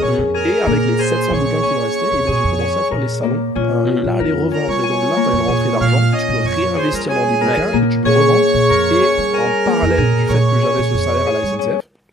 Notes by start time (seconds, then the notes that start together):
Already playing: A#3 G#4 A#4
0.02 A#2 C#4 C#5
0.18 F2
0.34 G#4 A#4
0.66 A#2 A#3
0.99 G#4 C5
1.31 A#1 C#5
1.63 C#4
2.12 D#2
2.27 A#2 G#4
2.44 F2
2.59 C#4
2.91 A#2 A#4
3.23 A#3
3.55 A#2 C#4 F4
4.04 A#2
4.20 F2 A#4
4.51 C#4 A#4
4.68 G3 C#5
4.83 G#5
5.16 A#3
5.33 F2
5.48 A#2 G#4
5.81 A#2 F5
6.12 C#4 D#5
6.29 A#2
6.45 F2 C#5
6.76 G#4 C5
6.93 G3 A#4
7.09 C#4 G#4
7.41 A#4
7.57 F2
7.73 A#2 A#3
8.05 A#2 C#4 G#4 C#5
8.54 A#2
8.70 F2 A#4
9.02 C#4
9.18 G3
9.33 A#4 G#5
9.66 A#3
9.82 F2
9.98 A#2 G#4
10.29 A#2 C#5
10.62 C#4
10.78 A#2
10.94 F2
11.27 G#4
11.42 G3
11.59 C#4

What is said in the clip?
Mm. Et avec les 700 bouquins qui me restaient, et ben j'ai commencé à faire les salons euh, Mm. et là à les revendre. Et donc là, t'as une rentrée d'argent que tu peux réinvestir dans des bouquins, que tu peux revendre. Et en parallèle du fait que j'avais ce salaire à la SNCF,